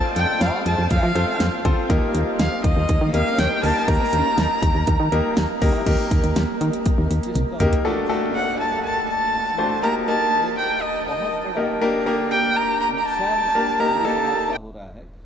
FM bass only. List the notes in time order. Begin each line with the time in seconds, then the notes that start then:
0.16 F2
0.41 F2
0.66 F2
0.78 F2
0.91 F2
1.03 F3
1.15 F2
1.40 F2
1.65 D2
1.90 D#2
2.15 D#2
2.39 D#2
2.64 D#2
2.76 D#2
2.89 D#2
3.01 D#3
3.14 D#2
3.38 D#2
3.63 D2
3.88 D#2
4.13 D#2
4.38 D#2
4.62 D#2
4.75 D#2
4.88 D#2
5.00 D#3
5.12 D#2
5.37 D#2
5.62 D2
5.87 D#2
6.11 D#2
6.24 D#2
6.36 D#2
6.61 D#3
6.98 D#2
7.11 D#2
7.35 C2
7.60 D2